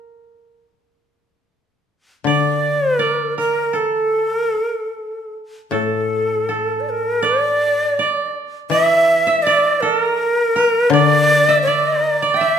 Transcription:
Already playing: koto A#4
2.24 koto D3 D5, shakuhachi D5
2.99 shakuhachi A#4, koto D5
3.38 koto A#4, shakuhachi A#4
3.73 koto A4, shakuhachi A4
4.30 koto A#4, shakuhachi A#4
4.42 koto A4, shakuhachi A4
4.61 koto A#4
4.66 shakuhachi A#4
4.73 koto A4
4.78 shakuhachi A4
5.71 koto A2 A4, shakuhachi A4
6.49 koto A4
6.80 shakuhachi D5
6.89 shakuhachi A#4
7.22 koto D5, shakuhachi D5
7.99 koto D5
8.70 koto E3 E5, shakuhachi E5
9.27 koto E5
9.42 shakuhachi D5
9.47 koto D5
9.81 koto A4, shakuhachi A#4
9.98 koto A#4
10.56 koto A#4
10.90 koto D3 D5, shakuhachi D5
11.48 koto E5
11.62 shakuhachi D5
11.67 koto D5
12.02 koto A#4
12.22 koto D5
12.34 shakuhachi E5, koto G5
12.41 koto E5

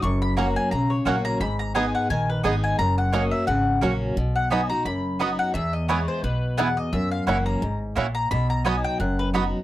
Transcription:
0.02 upright bass F#1, steel-string acoustic guitar F#2, mandolin C#6
0.22 mandolin B5
0.37 steel-string acoustic guitar F#3 A#3 C#4 F#4, mandolin A#3 F#4 C#5 F#5 A#5, five-string banjo C#4 F#4
0.56 mandolin G#5
0.71 upright bass B1, steel-string acoustic guitar C#3, mandolin A#5
0.90 mandolin C#5
1.05 upright bass A#1, steel-string acoustic guitar F#3 A#3 C#4 F#4, mandolin A#3 F#4 C#5 F#5, five-string banjo C#4 F#4
1.25 mandolin A#5
1.40 upright bass G#1, steel-string acoustic guitar G#2, mandolin B5
1.59 mandolin A#5
1.75 steel-string acoustic guitar G#3 B3 D#4 G#4, mandolin B3 G#4 D#5 G#5, five-string banjo B3 D#4 G#4
1.95 mandolin F#5
2.10 upright bass A#1, steel-string acoustic guitar D#3, mandolin G#5
2.30 mandolin B4
2.43 upright bass G#1, steel-string acoustic guitar G#3 B3 D#4 G#4, mandolin B3 G#4 D#5 G#5, five-string banjo B3 D#4 G#4
2.64 mandolin G#5
2.79 upright bass F#1, steel-string acoustic guitar F#2, mandolin A#5
2.98 mandolin F#5
3.12 steel-string acoustic guitar F#3 A#3 C#4 F#4, mandolin A#3 F#4 C#5 D#5 F#5, five-string banjo C#4 F#4
3.31 mandolin E5
3.47 upright bass G#1, steel-string acoustic guitar C#3, mandolin F#5
3.81 upright bass A#1, steel-string acoustic guitar F#3 A#3 C#4 F#4, mandolin A#3 F#4 C#5 F#5, five-string banjo C#4 F#4
4.17 upright bass B1, steel-string acoustic guitar B2
4.36 mandolin F#5
4.50 steel-string acoustic guitar F#3 B3 D#4 F#4, mandolin B3 F#4 D#5 G#5 B5, five-string banjo B3 D#4 F#4
4.70 steel-string acoustic guitar D#4 F#4, mandolin A#5
4.85 upright bass F#1, steel-string acoustic guitar F#2, mandolin B5
5.19 steel-string acoustic guitar F#3 B3 D#4 F#4, mandolin B3 F#4 D#5 B5, five-string banjo B3 D#4 F#4
5.39 mandolin F#5
5.54 upright bass E2, steel-string acoustic guitar E2, mandolin E5
5.73 mandolin D#5
5.88 steel-string acoustic guitar E3 G#3 B3 E4, mandolin B3 E4 B4 C#5 G#5, five-string banjo B3 E4 G#4
6.08 mandolin C5
6.23 upright bass B1, steel-string acoustic guitar B2, mandolin B4
6.57 steel-string acoustic guitar E2, mandolin B3 E4 B4 F#5 G#5, five-string banjo B3 E4 G#4
6.77 mandolin D#5
6.93 upright bass F#2, steel-string acoustic guitar F#2, mandolin E5
7.11 mandolin F5
7.27 upright bass F#1, steel-string acoustic guitar E3 A#3 C#4 F#4, mandolin A#3 E4 C#5 F#5, five-string banjo C#4 E4 F#4
7.46 mandolin A#5
7.62 upright bass G#1, steel-string acoustic guitar G#2
7.96 upright bass A#1, steel-string acoustic guitar A#2, mandolin A#3 E4 C#5 F#5, five-string banjo C#4 E4 F#4
8.15 mandolin A#5
8.31 upright bass B1, steel-string acoustic guitar B2, mandolin B5
8.50 mandolin A#5
8.65 steel-string acoustic guitar F#3 B3 D#4 F#4, mandolin B3 F#4 D#5 G#5 B5, five-string banjo B3 D#4 F#4
8.84 mandolin G5
9.00 upright bass F#1, steel-string acoustic guitar F#2, mandolin F#5
9.19 mandolin B4
9.33 steel-string acoustic guitar F#3 B3 D#4 F#4, mandolin B3 F#4 D#5 B5, five-string banjo B3 D#4 F#4

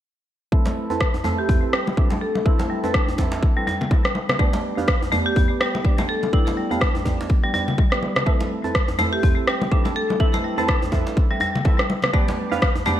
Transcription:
0.52 marimba A3, synth keys C4 E4 A4 B4 E5, kick
0.66 djembe slap, muted conga, high conga
0.90 synth keys C4 E4 A4 B4 A5, djembe tone
1.01 kick, cross-stick, muted conga
1.14 djembe tone
1.24 marimba A3, synth keys C4 E4 A4 B4 E5, muted conga, djembe slap, djembe bass
1.39 marimba G4
1.49 marimba C4, kick, muted conga, djembe bass
1.63 synth keys C4 E4 A4 B4 E5
1.73 marimba G3, cross-stick
1.87 muted conga, high conga
1.97 synth keys C4 E4 A4 B4 E5, marimba D4, kick
2.10 marimba A3, djembe slap, muted conga, high conga
2.21 marimba A4
2.35 muted conga, high conga
2.46 synth keys C4 E4 A4 B4 E5, marimba E4, kick
2.59 marimba A3, djembe slap, muted conga, high conga
2.70 marimba G3
2.84 marimba A3, synth keys C4 E4 A4 B4 A5, djembe tone
2.94 marimba D4, kick, cross-stick, muted conga
3.08 djembe tone
3.18 synth keys C4 E4 A4 B4 E5, kick, muted conga, djembe slap, djembe bass
3.32 djembe slap
3.43 kick, muted conga
3.56 marimba G3, synth keys C4 E4 A4 B4 E5
3.67 marimba G3, djembe tone
3.81 muted conga, low conga
3.91 synth keys C4 E4 A4 B4 E5, kick, high conga
4.05 cross-stick, muted conga
4.15 high conga
4.29 cross-stick, muted conga, low conga
4.39 marimba A3, synth keys B3 D4 G4 B4 D5, kick
4.53 djembe slap, muted conga, high conga
4.77 synth keys B3 D4 G4 B4 F5, djembe tone
4.88 kick, cross-stick, muted conga
5.02 djembe tone
5.12 marimba A3, synth keys B3 D4 G4 B4 D5, djembe slap, muted conga, djembe bass
5.26 marimba G4
5.36 marimba B3, kick, muted conga, djembe bass
5.50 synth keys B3 D4 G4 B4 D5
5.60 marimba G3, cross-stick
5.75 muted conga, high conga
5.84 synth keys B3 D4 G4 B4 D5, marimba D4, kick
5.98 marimba A3, djembe slap, muted conga, high conga
6.09 marimba A4
6.23 muted conga, high conga
6.33 synth keys B3 D4 G4 B4 D5, marimba E4, kick
6.47 marimba A3, muted conga, djembe slap, high conga
6.57 marimba G3
6.71 marimba A3, synth keys B3 D4 G4 B4 F5, djembe tone
6.81 marimba D4, kick, cross-stick, muted conga
6.95 djembe tone
7.05 synth keys B3 D4 G4 B4 D5, kick, djembe slap, muted conga, djembe bass
7.21 djembe slap
7.30 kick, muted conga
7.43 marimba G3, synth keys B3 D4 G4 B4 D5
7.54 marimba G3, synth keys B3 D4 G4 B4 D5, djembe tone
7.68 muted conga, low conga
7.78 kick, high conga
7.92 synth keys B3 D4 G4 B4 D5, cross-stick, muted conga
8.02 synth keys B3 D4 G4 B4 D5, high conga
8.16 cross-stick, muted conga, low conga
8.26 marimba A3, synth keys C4 E4 A4 B4 E5, kick
8.41 djembe slap, muted conga, high conga
8.64 synth keys C4 E4 A4 B4 A5, djembe tone
8.75 kick, cross-stick, muted conga
8.88 djembe tone
8.99 marimba A3, synth keys C4 E4 A4 B4 E5, djembe slap, muted conga, djembe bass
9.13 marimba G4
9.23 marimba C4, kick, muted conga, djembe bass
9.37 synth keys C4 E4 A4 B4 E5
9.47 marimba G3, cross-stick
9.62 muted conga, high conga
9.71 synth keys C4 E4 A4 B4 E5, marimba D4, kick
9.85 marimba A3, djembe slap, muted conga, high conga
9.96 marimba A4
10.10 muted conga, high conga
10.20 synth keys C4 E4 A4 B4 E5, marimba E4, kick
10.34 marimba A3, muted conga, djembe slap, high conga
10.44 marimba G3
10.58 marimba A3, synth keys C4 E4 A4 B4 A5, djembe tone
10.68 marimba D4, kick, cross-stick, muted conga
10.82 djembe tone
10.92 synth keys C4 E4 A4 B4 E5, kick, djembe slap, muted conga, djembe bass
11.07 djembe slap
11.17 kick, muted conga
11.30 marimba G3, synth keys C4 E4 A4 B4 E5
11.40 marimba G3, djembe tone
11.55 muted conga, low conga
11.65 synth keys C4 E4 A4 B4 E5, kick, high conga
11.79 cross-stick, muted conga
11.90 high conga
12.02 cross-stick, muted conga, low conga
12.13 marimba A3, synth keys B3 D4 G4 B4 D5, kick
12.28 muted conga, djembe slap, high conga
12.51 synth keys B3 D4 G4 B4 F5, djembe tone
12.62 kick, cross-stick, muted conga
12.76 djembe tone
12.86 marimba A3, synth keys B3 D4 G4 B4 D5, djembe slap, muted conga, djembe bass

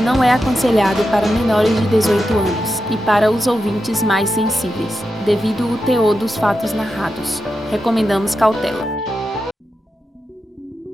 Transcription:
Already playing: picked electric bass D2, string machine D3 C4 F4, overdriven electric guitar F3, clean electric guitar C5
0.00 muted overdriven electric guitar stroke
0.13 picked electric bass B1, overdriven electric guitar F3 A3 D4 A4, clean electric guitar D5, kick, closed hi-hat
0.27 overdriven electric guitar A3 D4 A4, closed hi-hat
0.40 picked electric bass C2, overdriven electric guitar E3 C4 E4 G4, string machine E3, kick, snare
0.45 string machine G4
0.56 snare
0.68 picked electric bass C2, overdriven electric guitar E3 C4 E4 G4
0.83 snare
0.94 picked electric bass C2, overdriven electric guitar E3 C4 E4 G4, clean electric guitar E5, snare, clap
1.07 overdriven electric guitar C4 E4 G4
1.20 picked electric bass F1, overdriven electric guitar E3 C4 E4 G4, clean electric guitar B4, snare
1.35 overdriven electric guitar C4 E4 G4, kick
1.49 picked electric bass G1, overdriven electric guitar B3 D4 G4, string machine B3
1.62 overdriven electric guitar D4 G4, snare
1.75 picked electric bass G1, overdriven electric guitar B3 D4 G4, mid tom
2.02 picked electric bass G1, overdriven electric guitar B3 D4 G4, clean electric guitar B4, snare, clap
2.17 muted overdriven electric guitar stroke, snare
2.30 overdriven electric guitar B3 D4 G4, clean electric guitar A4, floor tom
2.42 overdriven electric guitar D4 G4, snare
2.54 overdriven electric guitar E3 A3 C4
2.59 picked electric bass A1
2.86 picked electric bass A1
3.12 picked electric bass A1
3.66 picked electric bass A1, clean electric guitar C5
3.93 picked electric bass A1, clean electric guitar A4
4.20 picked electric bass A1, clean electric guitar A4
4.45 picked electric bass E2, overdriven electric guitar E3 A3 C4, clean electric guitar C5
4.73 picked electric bass A1, overdriven electric guitar E3 A3 C4
5.02 picked electric bass A1
5.29 picked electric bass A1
5.56 picked electric bass A1
5.81 picked electric bass A1, clean electric guitar A4
6.09 clean electric guitar C5
6.36 picked electric bass A1, clean electric guitar E5
6.62 picked electric bass D2, overdriven electric guitar F3 A3 D4, clean electric guitar D5
6.91 picked electric bass D2
7.18 picked electric bass D2
7.45 picked electric bass D2, clean electric guitar D5
7.73 clean electric guitar C5
7.99 picked electric bass D2
8.26 picked electric bass D2
8.52 picked electric bass D2, overdriven electric guitar F3 A3 D4, clean electric guitar B4
8.80 picked electric bass D2, clean electric guitar A4
9.06 picked electric bass C2, overdriven electric guitar G3 C4 E4 G4, clean electric guitar G4
9.34 picked electric bass C2, clean electric guitar B4

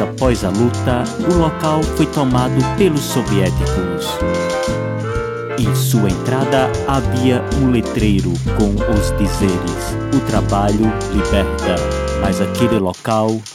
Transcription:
Already playing: upright bass A2, hollow-body jazz guitar B3 D4 A4 C#5
0.25 saxophone section G3 A#3 C4 E4, kick, crash
0.41 upright bass G2, hollow-body jazz guitar C3 A#3 E4 G4
0.88 upright bass E2, hollow-body jazz guitar C3 A#3 E4 G4, hi-hat pedal
1.03 snare
1.11 saxophone section A#4
1.19 grand piano F3 G3 A3 C4 E5, saxophone section A3 E4 F4 C5, snare
1.35 upright bass F2, hollow-body jazz guitar F3 A3 C4 E4, kick, crash
1.68 saxophone section F3 C4 E4 A4
1.83 upright bass D2, saxophone section E3 A3 C4 G4, hollow-body jazz guitar F3 A3 C4 E4, kick, snare, hi-hat pedal, ride
2.14 saxophone section E3 A3 C4 F4, ride
2.29 upright bass C2, hollow-body jazz guitar F3 A3 C4 E4, grand piano F3 G3 A3 C4 E4, saxophone section D4, kick, ride
2.33 saxophone section F3 A3 C4 E4
2.62 trumpet section F4 C5 E5 A5
2.77 upright bass A#1, hollow-body jazz guitar F3 A3 C4 E4, kick, snare, hi-hat pedal, ride
3.09 trumpet section G4 C5 D#5 A#5, ride
3.25 upright bass C2, hollow-body jazz guitar C3 G3 A#3 D#4, saxophone section D#3 A#3 C4 G4, kick, ride
3.56 saxophone section G3 C4 D#4 A#4, kick, crash
3.72 upright bass D#2, hollow-body jazz guitar C3 G3 A#3 D#4, hi-hat pedal
4.04 saxophone section A3 D#4 F4 C5, trumpet section F4 C5 D#5 A5
4.20 hollow-body jazz guitar F2 D#3 A3 C4, upright bass F2, grand piano F3 A3 C4 D#4 G4, kick, ride
4.52 trumpet section F4 C5 D#5 G5, muted upright bass stroke
4.67 hollow-body jazz guitar F2 D#3 A3 C4, upright bass A2, kick, snare, hi-hat pedal, ride
5.02 saxophone section F3 D4 A4 A#4
5.14 hollow-body jazz guitar A#2 F3 A3 D4, upright bass A#2, kick, ride
5.49 saxophone section F3 A#3 D4 A4
5.62 hollow-body jazz guitar A#2 F3 A3 D4, upright bass C3, saxophone section E3 A3 C4 G4, kick, snare, hi-hat pedal, ride
5.95 saxophone section A3 A#3 D4 F4
6.09 upright bass A#2, hollow-body jazz guitar A#2 F3 A3 D4, saxophone section E3 A3 C4 G4, grand piano F3 A#3 C4 D4 A4, kick, ride
6.41 saxophone section F3 A#3 D4 A4, trumpet section F4 A4 D5 A5, snare, ride
6.57 upright bass A2, hollow-body jazz guitar A#2 F3 A3 D4, hi-hat pedal
6.73 upright bass F2
6.88 upright bass D2, saxophone section F3 A#3 D4 G4, ride
7.04 upright bass G2, hollow-body jazz guitar G2 F3 A#3 D4, grand piano G3 A#3 D4 F4 A4, trumpet section F4 A#4 D5 G5, kick, ride
7.51 upright bass D2, hollow-body jazz guitar G2 F3 A#3 D4, kick, snare, hi-hat pedal, ride
7.83 grand piano G3 C4 D4 E4 A#4, trumpet section E4 A#4 C5 D5, ride
7.98 upright bass C2, hollow-body jazz guitar C3 G3 A#3 E4, kick, ride
8.45 upright bass G1, hollow-body jazz guitar C3 G3 A#3 E4, saxophone section G3 C4 E4 A#4, snare, hi-hat pedal
8.61 snare
8.76 saxophone section A3 D4 F4 C5, snare
8.93 upright bass F1, hollow-body jazz guitar F3 C4 D4 A4, kick, crash
9.24 saxophone section F3 C4 D4 A4, trumpet section F4 C5 D5 A5, ride
9.40 upright bass G1, saxophone section E3 A3 C4 G4, hollow-body jazz guitar F3 C4 D4 A4, grand piano G3 C4 D4 F4 A4, kick, snare, hi-hat pedal, ride
9.74 saxophone section A3 C4 D4 F4
9.88 upright bass A1, hollow-body jazz guitar D3 A3 C4 F#4, saxophone section A3 C4 D4 E4, kick, ride
10.35 upright bass G#1, hollow-body jazz guitar D3 A3 C4 F#4, kick, snare, hi-hat pedal, ride
10.66 grand piano G3 A#3 D4 F4 A4, ride
10.82 upright bass G1, hollow-body jazz guitar G2 F3 A#3 D4, saxophone section F3 A#3, trumpet section F4 A#4 D5 G5, kick, ride
10.86 saxophone section D4 G4
11.14 saxophone section G3 D4 F4 A#4, kick, crash
11.30 upright bass D2, hollow-body jazz guitar G2 F3 A#3 D4, hi-hat pedal
11.61 grand piano F#3 A#3 C#4 E4 G#4, saxophone section A#3 E4 G#4 C5, trumpet section F#4 A#4 E5 G#5, ride
11.77 upright bass C#2, hollow-body jazz guitar F#3 A#3 E4 G#4, kick, ride
12.24 upright bass F#2, hollow-body jazz guitar F#3 A#3 E4 G#4, kick, snare, hi-hat pedal, ride
12.56 saxophone section A3 E4 F4 C5, ride
12.71 upright bass F2, hollow-body jazz guitar F3 A3 C4 E4, kick, ride

